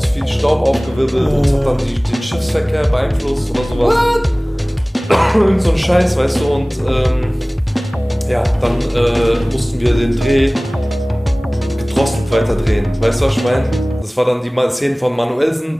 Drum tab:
HH |x-------x-x---x-x-x-----x-------|x-------x-x---x-x-x-----x-------|x-------x-x---x-x-x-----x-------|x-------x-x---x-x-x-----x-------|
SH |--------------------------------|--------------------------------|--------------------------------|--------------------------------|
SD |----------------o---------------|----------------o---------------|----------------o---------------|----------------o---------------|
T2 |o-----o---o-----o---o-----o---o-|----o---oooo--o---o-----o---o---|--o---o-----o---o-----o---o-----|--o-----o---o-----o---o-----o---|
BD |o-------------------------------|o-----------o-------------------|o-----o-------------------------|o-----------o-------------------|

HH |x-------x-x---x-x-x-----x-------|x-------x-x---x-x-x-----x-------|x-------x-x---x-x-x-----x-------|x-------x-x---x-x-x-----x-------|
SH |--------------------------------|--------------------------------|--------------------------------|------x---------------x---x-----|
SD |----------------o---------------|----------------o---------------|----o-----------o---o-----------|----------------o---------------|
T2 |o-----o---o-----o---o-----o---o-|----o---o-----o---o-----o-------|--o---o-----o---o-----o---o-----|--o-----o---o-----o---o-----o---|
BD |o-------------------------------|o-----------o-------------------|o-------------------------------|o-----------o-------------------|

HH |x-------x-x---x-x-x-----x-------|x-------x-x---x-x-x-----x-------|
SH |------x---------------------x---|------x---------------x---x-----|
SD |----------------o---------------|----------------o---------------|
T2 |o-----o---o-----o---o-----o---o-|----o---o-----o---o-----o---o---|
BD |o-------------------------------|o-----------o-------------------|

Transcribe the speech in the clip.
zu viel Staub aufgewirbelt und es hat dann die, den Schiffsverkehr beeinflusst oder sowas. Irgend so ein Scheiß, weißt du, und ähm, ja, dann äh, mussten wir den Dreh gedrosselt weiter drehen. Weißt du, was ich meine? Das war dann die Szene von Manuelsen.